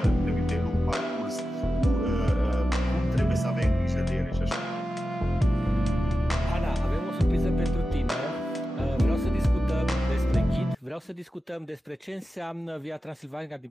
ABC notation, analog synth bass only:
X:1
M:4/4
L:1/16
Q:"Swing 16ths" 1/4=67
K:Ephr
V:1 name="Analog synth bass" clef=bass
E,,,3 E,,, z3 E,,, E,,, E,,, B,,,4 F,,, z | F,,,3 F,,, z3 F,,, z G,,, D,,,4 F,,, z | E,,,3 E,,, z3 E,,, E,,, E,,, B,,,4 F,,, z |]